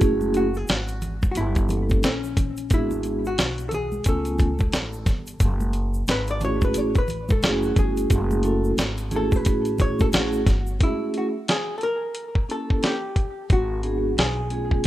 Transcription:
0.00 F#1 A3 C#4 E4 F#4 G#4, kick, closed hi-hat, shaker
0.21 high conga, shaker
0.34 F#4, closed hi-hat, shaker
0.54 G#4, shaker
0.68 G#1 F#4, snare, closed hi-hat, shaker
0.88 closed hi-hat, shaker
1.02 closed hi-hat, low conga, shaker
1.22 kick, high conga, shaker
1.31 F#4, closed hi-hat
1.36 G1 E4, shaker
1.55 kick, closed hi-hat, shaker
1.69 A#3 C#4 E4 G4 A4, closed hi-hat, low conga, shaker
1.89 kick, high conga, shaker
2.03 A#1 C#4, snare, closed hi-hat, shaker
2.24 shaker
2.37 kick, closed hi-hat, low conga, shaker
2.57 closed hi-hat, shaker
2.70 G#1 G#3 B3 D4 E4 F#4 G#4, kick, closed hi-hat, shaker
2.91 high conga, shaker
3.03 closed hi-hat, shaker
3.25 F#4, shaker
3.38 B1, snare, closed hi-hat, shaker
3.58 closed hi-hat, shaker
3.69 A4, closed hi-hat, low conga, shaker
3.74 G#4
3.92 high conga, shaker
4.04 C#2 A3 B3 C#4 F4 G#5, kick, closed hi-hat, shaker
4.09 A4
4.25 closed hi-hat, shaker
4.38 kick, closed hi-hat, low conga, shaker
4.59 kick, high conga, shaker
4.72 A1, snare, closed hi-hat, shaker
4.93 shaker
5.06 G1, kick, snare, closed hi-hat, low conga, shaker
5.27 closed hi-hat, shaker
5.40 F#1, kick, closed hi-hat, shaker
5.60 high conga, shaker
5.73 closed hi-hat, shaker
5.94 shaker
6.07 G#1 B4, snare, closed hi-hat, shaker
6.27 D5, closed hi-hat, shaker
6.41 A3 C#4 E4 F#4 G4 C#5, closed hi-hat, low conga, shaker
6.49 G#4
6.61 B4, kick, high conga, shaker
6.74 A1 C#5, closed hi-hat, shaker
6.95 B4, kick, closed hi-hat, shaker
7.08 closed hi-hat, low conga, shaker
7.29 A4, kick, high conga, shaker
7.43 F#1 A3 C#4 E4 F#4 G#4, snare, closed hi-hat, shaker
7.63 F#4, shaker
7.76 G1 G#4, kick, closed hi-hat, low conga, shaker
7.97 closed hi-hat, shaker
8.10 F#1, kick, closed hi-hat, shaker
8.31 high conga, shaker
8.43 A3 C#4 E4 F#4 A4, closed hi-hat, shaker
8.64 shaker
8.77 G#1, snare, closed hi-hat, shaker
8.98 closed hi-hat, shaker
9.11 A3 C#4 E4 F#4 G#4, closed hi-hat, low conga, shaker
9.16 A4
9.32 kick, high conga, shaker
9.36 B4
9.45 A1, kick, closed hi-hat, shaker
9.65 closed hi-hat, shaker
9.78 C#5, kick, closed hi-hat, low conga, shaker
9.99 A4, kick, high conga, shaker
10.12 A1 A3 C#4 E4 F#4 G#4, snare, closed hi-hat, shaker
10.33 shaker
10.46 G1, kick, snare, closed hi-hat, low conga, shaker
10.67 shaker
10.80 G#3 C#4 E4 F#4 G#4, kick, closed hi-hat
10.86 A3
11.14 F#4, closed hi-hat
11.48 G#4, snare, closed hi-hat
11.78 A4, closed hi-hat
11.83 A#4
12.15 closed hi-hat
12.35 kick
12.49 A#3 C#4 E4 G4 A4, closed hi-hat
12.70 kick
12.83 G4, snare, closed hi-hat
13.16 kick, closed hi-hat
13.50 G#1 F#4, kick, closed hi-hat
13.83 G#3 B3 D4 F#4 G#4, closed hi-hat
14.17 B1 G#4, snare, closed hi-hat
14.50 A3 B3 C#4 F4 G#4, closed hi-hat
14.71 kick

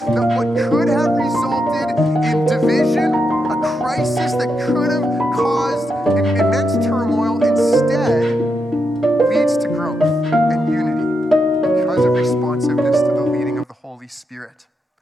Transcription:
Already playing: C5 G5
0.07 A#2 D5
0.22 F5
0.39 A#4
0.56 C5
0.71 F3 A#3 D4 A#4
0.88 D5
1.05 F5
1.19 A#5
1.34 C6
1.52 A#5
1.66 D5
1.82 F5
1.97 D#3 D#5
2.15 F#5
2.33 A#4
2.46 C5
2.62 F#3 A#3 D#4 A#4
2.79 D#5
2.98 F#5
3.13 A#5
3.30 C6
3.45 A#5
3.62 D#5
3.81 F#5
3.97 B2 D5
4.17 F#5
4.32 B4
4.49 C#5
4.67 F#3 B3 D4 B4
4.86 D5
5.03 F#5
5.20 B5
5.37 A#4 C#6
5.57 B5
5.71 D5
5.90 F#5
6.06 G2 D5
6.39 G3 E5
6.74 A#3
7.08 D4
7.41 A#3 D5
7.58 A#4
7.73 D3 C5
8.07 A#2 A#4
8.40 A#3
8.72 D4
9.03 F4 D5
9.20 C5
9.35 D4 D5
9.69 F3
10.01 D#3 D#5
10.32 A#3 F5
10.67 D#4
10.99 F#4
11.31 D#4 D#5
11.63 F#3 C#5
11.97 B2 B4
12.29 B3
12.63 D4
12.78 C#5
12.93 F#4 D5
13.26 D4
13.60 F#3

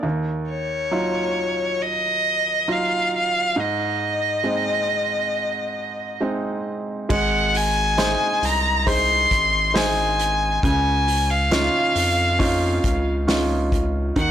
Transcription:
0.03 D#2
0.49 C#5
0.91 F#3 D#4 F4
1.82 D#5
2.68 F#3 D#4 F4
2.72 F5
3.17 F5
3.56 G#2
3.61 D#5
4.44 G#3 C4 D#4
6.21 G#3 C4 D#4
7.09 G#1 G#3 F#5, kick, crash
7.54 G#5, hi-hat pedal, open hi-hat
7.97 D#4 G#4 C5, snare, hi-hat pedal, open hi-hat
8.42 C2 A#5, hi-hat pedal, open hi-hat
8.86 D#4 G#4 C5 C6, kick, hi-hat pedal, open hi-hat
9.31 G#1, kick, hi-hat pedal, open hi-hat
9.74 D#4 G#4 C5 G#5, snare, hi-hat pedal, open hi-hat
10.19 hi-hat pedal, open hi-hat
10.63 C#2 C#3 G#5, kick, hi-hat pedal, open hi-hat
11.08 hi-hat pedal, open hi-hat
11.30 F5
11.51 C#4 D#4 F4, snare, hi-hat pedal, open hi-hat
11.95 F2, hi-hat pedal, open hi-hat
12.39 C#4 D#4 F4, kick, hi-hat pedal, open hi-hat
12.84 C#2, kick, hi-hat pedal, open hi-hat
13.27 C#4 D#4 F4, snare, hi-hat pedal, open hi-hat
13.72 kick, hi-hat pedal, open hi-hat
14.16 D#2 D#3 F#5, kick, hi-hat pedal, open hi-hat

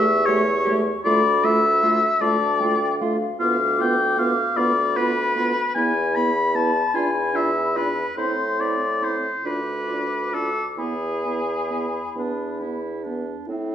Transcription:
Already playing: E2 E5 C#6
0.25 A3 G4 C#5
0.64 A3 G4
1.04 D2 A3 F4 D5 B5
1.44 A3 F4 E5
1.82 A3 F4
2.20 D2 A3 F4 D5 A5
2.60 A3 F4 G5
3.00 A3 F4 F5
3.39 D2 B3 F4 F5 D6
3.78 B3 F4 G5
4.17 B3 F4 F5
4.56 D2 B3 F4 D5 B5
4.96 B3 F4 B4
5.36 B3 F4
5.75 E2 B3 E4 G#5 B5
6.15 B3 E4 B5
6.55 B3 E4 A5
6.94 E2 D4 F4 G#5
7.34 D4 F4 E5
7.76 D4 F4 B4
8.17 A2 C4 E4 C5 C6
8.60 C4 E4 D5
9.01 C4 E4 C5
9.44 D2 D4 F4 B4 D6
9.87 D4 F4
10.32 D4 F4 A4
10.77 E2 B3 E4 G#4 B5
11.24 B3 E4
11.70 B3 E4
12.16 E2 B3 D4
12.61 B3 E4
13.04 B3 D4
13.48 A2 C4 E4

